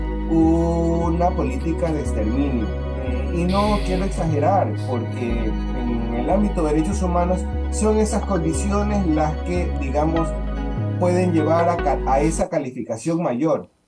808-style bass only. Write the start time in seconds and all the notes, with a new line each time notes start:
Already playing: G#1
0.43 C#2
1.04 C#2
2.06 C#2
3.07 C#2
3.68 G#1
4.29 G#2
5.30 G#1
6.31 G#1
6.92 C#2
7.53 C#2
8.54 C#2
9.56 C#2
10.16 G#1
10.77 G#2
11.79 G#1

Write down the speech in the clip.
una política de exterminio. Eh, y no quiero exagerar, porque en el ámbito de derechos humanos son esas condiciones las que, digamos, pueden llevar a, a esa calificación mayor